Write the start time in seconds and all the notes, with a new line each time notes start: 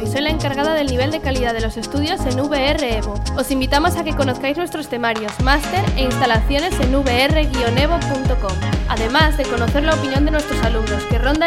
Already playing: G#3 A#3 C#4 F4 G#4 G#5 G#6
0.05 G#2, shaker
0.16 shaker
0.28 A#1 G#3 A#3 C#4 F4 G#4, shaker
0.39 A#2, shaker
0.53 shaker
0.63 G#3 A#3 C#4 F4 G#4, shaker
0.77 shaker
0.87 D#2, shaker
1.00 G#2 G#3 A#3 C#4 F4 G#4, shaker
1.11 shaker
1.24 D#2, shaker
1.34 G#1 G#3 C4 D#4 F4 G#4, shaker
1.49 shaker
1.58 G#1, shaker
1.72 shaker
1.82 G#3 C4 D#4 F4 G#4, shaker
1.95 F2, shaker
2.07 shaker
2.19 G#1 G#3 C4 D#4 F4 G#4, shaker
2.30 G#2, shaker
2.44 shaker
2.54 G#1 G#3 C4 D#4 F4 G#4, shaker
2.67 G#1, shaker
2.78 shaker
2.91 G#1 G#3 C4 D#4 F4 G#4, shaker
3.02 shaker
3.14 G#1, shaker
3.25 D#2 G#3 C4 D#4 F4 G#4, shaker
3.39 shaker
3.49 G#1, shaker
3.62 G#1, shaker
3.72 G#3 C4 D#4 F4 G#4, shaker
3.86 F2, shaker
3.98 shaker
4.09 G#1 G#3 C4 D#4 F4 G#4, shaker
4.20 G#2, shaker
4.35 shaker
5.16 clap
5.29 clap
5.39 A#1 G#5 G#6, kick, closed hi-hat, crash
5.53 closed hi-hat
5.63 G#3 A#3 C#4 F4 G#4, open hi-hat
5.76 G#2, closed hi-hat
5.87 kick, snare, closed hi-hat
6.00 A#1 G#3 A#3 C#4 F4 G#4
6.11 A#2 C#5, open hi-hat
6.24 closed hi-hat
6.34 A#1 G#3 A#3 C#4 F4 G#4, kick, closed hi-hat
6.48 A#1
6.59 open hi-hat
6.71 A#1 G#3 A#3 C#4 F4 G#4, closed hi-hat
6.82 kick, snare, closed hi-hat
6.95 A#1
7.06 F2 G#3 A#3 C#4 F4 G#4, open hi-hat
7.20 closed hi-hat
7.30 A#1, kick, closed hi-hat
7.43 A#1, closed hi-hat
7.53 G#3 A#3 C#4 F4 G#4 A#4, open hi-hat
7.67 G#2, closed hi-hat
7.78 kick, snare, closed hi-hat
7.90 A#1 G#3 A#3 C#4 F4 G#4
8.01 A#2, open hi-hat
8.15 closed hi-hat
8.25 G#3 A#3 C#4 F4 G#4, kick, closed hi-hat
8.49 D#2, open hi-hat
8.62 G#2 G#3 A#3 C#4 F4 G#4, closed hi-hat
8.73 kick, snare, closed hi-hat
8.86 D#2
8.96 G#1 G#3 C4 D#4 F4 G#4, open hi-hat
9.10 closed hi-hat
9.20 G#1, kick, closed hi-hat
9.34 closed hi-hat
9.44 G#3 C4 D#4 F4 G#4, open hi-hat
9.57 F2, closed hi-hat
9.68 kick, snare, closed hi-hat
9.80 G#1 G#3 C4 D#4 F4 G#4
9.92 G#2 C5, open hi-hat
10.05 closed hi-hat
10.15 G#1 G#3 C4 D#4 F4 G#4, kick, closed hi-hat
10.29 G#1
10.39 G#4, open hi-hat
10.52 G#1 G#3 C4 D#4 F4 G#4, closed hi-hat
10.63 G#4, kick, snare, closed hi-hat
10.76 G#1
10.86 D#2 G#3 C4 D#4 F4 G#4, open hi-hat
11.00 closed hi-hat
11.11 G#1, kick, closed hi-hat
11.24 G#1, closed hi-hat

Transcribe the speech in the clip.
y soy la encargada del nivel de calidad de los estudios en VR Evo. Os invitamos a que conozcáis nuestros temarios, máster e instalaciones en vr-evo.com, además de conocer la opinión de nuestros alumnos, que ronda